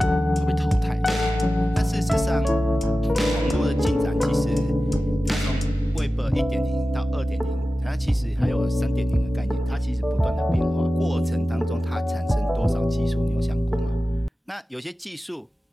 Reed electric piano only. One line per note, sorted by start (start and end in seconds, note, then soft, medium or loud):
0.00 0.48 E3 medium
0.00 0.49 F#3 soft
0.00 0.49 C#4 medium
0.00 1.04 A4 medium
0.00 1.02 F#5 loud
1.04 1.82 A4 medium
1.04 1.80 F#5 loud
1.42 1.73 E3 soft
1.42 1.74 F#3 soft
1.42 1.74 C#4 medium
2.10 3.13 D3 medium
2.10 3.13 A3 soft
2.10 3.14 C#4 medium
2.10 2.45 A4 medium
2.10 2.47 E5 loud
2.45 3.07 E4 medium
2.45 3.11 C#5 loud
3.10 3.17 A#4 medium
3.15 3.51 D4 medium
3.15 3.81 B4 medium
3.52 3.84 A3 medium
3.52 3.84 C#4 medium
3.52 3.84 D4 medium
3.79 3.87 G#4 medium
3.85 4.04 C#4 medium
3.85 4.01 A4 medium
4.20 6.29 D3 medium
4.20 6.29 A3 medium
4.20 6.29 C#4 medium
4.20 5.94 D4 medium
4.20 5.93 B4 medium
6.27 8.36 C3 medium
6.27 8.38 C4 medium
6.33 8.39 D4 medium
6.33 8.41 B4 medium
6.39 8.42 E5 medium
8.39 10.47 B2 medium
8.39 10.49 B3 medium
8.45 10.50 D4 medium
8.45 9.83 A4 medium
8.51 9.85 C#5 medium
10.03 10.19 A4 medium
10.03 10.19 D5 medium
10.20 10.36 E5 medium
10.20 10.36 A5 medium
10.38 10.59 C#5 medium
10.38 10.70 F#5 medium
10.49 12.58 E3 medium
10.49 12.59 B3 medium
10.53 12.60 D4 medium
10.53 12.61 F#4 medium
10.58 12.63 G#4 medium
10.58 11.95 C#5 medium
11.96 12.29 C#5 medium
11.96 12.28 F#5 medium
12.31 12.47 D5 medium
12.31 12.47 G#5 medium
12.49 12.81 B4 medium
12.49 12.81 E5 medium
12.60 14.28 A2 medium
12.60 14.28 E3 medium
12.66 14.28 B3 medium
12.66 14.28 G4 medium
12.72 14.28 C#5 medium